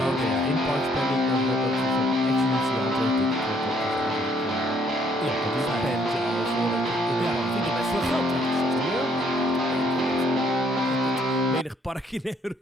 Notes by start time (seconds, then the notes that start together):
Already playing: F2 C3 F3
0.16 F2 C3 F3
0.56 F2 C3 F3
0.95 C3 G3 C4
1.34 C3 G3 C4
1.73 C3 G3 C4
2.12 C3 G3 C4
2.52 C3 G3 C4
2.91 C3 G3 C4
3.31 D2 A2 D3
3.70 D2 A2 D3
4.09 D2 A2 D3
4.48 D2 A2 D3
4.87 D2 A2 D3
5.26 D2 A2 D3
5.66 A#2 F3 A#3
6.06 A#2 F3 A#3
6.45 A#2 F3 A#3
6.85 A#2 F3 A#3
7.23 A#2 F3 A#3
7.62 A#2 F3 A#3
8.02 F2 C3 F3
8.41 F2 C3 F3
8.80 F2 C3 F3
9.20 F2 C3 F3
9.58 F2 C3 F3
9.98 F2 C3 F3
10.37 C3 G3 C4
10.77 C3 G3 C4
11.15 C3 G3 C4
11.55 C3 G3 C4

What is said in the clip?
Ja, Oké, Dus ja, in-park spending, dat, wordt, dat is dan exclusief je entree-ticket. Want dat is eigenlijk... eh, Ja, maar dat doe je buiten. spend je al voordat je in het ja, park vind ik toch best veel geld trouwens, 60 Ja. dollar. Dus ik even te bedenken, dat zou, ik denk dat menig park in,